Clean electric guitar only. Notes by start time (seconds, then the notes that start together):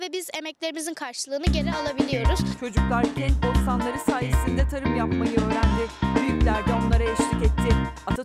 1.72 D#4 F4 A#4
1.98 muted clean electric guitar stroke
2.24 D#4 F4 A#4
2.39 muted clean electric guitar stroke
2.51 muted clean electric guitar stroke
2.77 D#4 F4 A#4
2.90 muted clean electric guitar stroke
3.03 muted clean electric guitar stroke
3.16 muted clean electric guitar stroke
3.42 D#4 F4 A#4
3.80 D#4 F4 A#4
4.07 muted clean electric guitar stroke
4.33 D#4 F4 A#4
4.47 muted clean electric guitar stroke
4.59 muted clean electric guitar stroke
4.85 D#4 F4 A#4
4.98 muted clean electric guitar stroke
5.11 muted clean electric guitar stroke
5.25 muted clean electric guitar stroke
5.50 D#4 F4 A#4
5.62 D#4 F4 A#4
5.89 muted clean electric guitar stroke
6.02 D#4 F4 A#4
6.15 D#4 F4 C5
6.41 muted clean electric guitar stroke
6.55 D#4 F4 C5
6.67 D#4 F4 A#4
6.92 muted clean electric guitar stroke
7.06 D#4 F4 C5
7.19 D#4 F4 A#4
7.45 muted clean electric guitar stroke
7.58 D#4 F4 A#4
7.70 D#4 F4 A#4
7.96 muted clean electric guitar stroke
8.10 D#4 F4 A#4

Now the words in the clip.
ve biz emeklerimizin karşılığını geri alabiliyoruz. Çocuklar kent bostanları sayesinde tarım yapmayı öğrendi. Büyükler de onlara eşlik etti. Ata